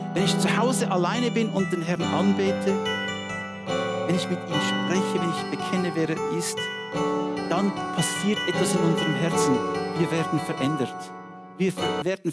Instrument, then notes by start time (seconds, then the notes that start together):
harpsichord
Already playing: E2 G3 B3 E4 F#4
0.15 E2 G3 B3
0.25 E4
1.14 D5
1.59 E5
2.00 G2 G3 B3 D4 D5
2.47 C5
2.68 A4
2.86 B4
3.08 D5
3.30 E5
3.67 A2 F#3 C4 F#4
3.71 D5
4.13 C5
4.51 B2 G3 D4 B4
4.95 A4
5.17 F#4
5.37 G4
5.60 F#4
5.77 G4
6.17 A4
6.57 B4
6.92 D2 F#3 D4
6.97 A4
7.37 G4
7.57 E4
7.77 F#4
7.98 B4
8.16 D5
8.36 B4
8.53 E2 G3 C#4 G4
8.57 C#5
8.76 A4
8.98 B4
9.31 F#2 A3 D4 F#4 A4
9.54 F#4
9.75 G4
9.96 E4
10.17 F#4
10.38 E4
10.57 F#4
11.77 F#2 B3 D#4 A4
11.82 F#5